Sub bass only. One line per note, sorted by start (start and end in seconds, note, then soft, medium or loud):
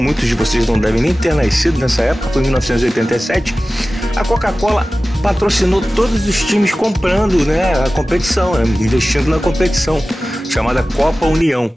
0.00 0.34 D#1 loud
0.40 1.02 D#1 loud
1.08 1.23 C#2 medium
1.30 2.15 A#1 loud
2.21 2.82 D#1 loud
3.35 3.96 D#1 loud
4.01 4.63 D#1 loud
4.69 4.84 C#2 medium
4.92 5.76 A#1 loud
5.82 6.43 D#1 loud
6.96 7.57 D#1 loud
7.63 8.24 D#1 loud
8.30 8.45 C#2 medium
8.53 9.37 A#1 loud
9.43 10.04 D#1 loud
10.55 11.17 D#1 loud
11.23 11.41 D#1 loud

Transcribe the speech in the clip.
muitos de vocês não devem nem ter nascido nessa época, foi em 1987, a Coca-Cola patrocinou todos os times comprando né, a competição, né, investindo na competição, chamada Copa União.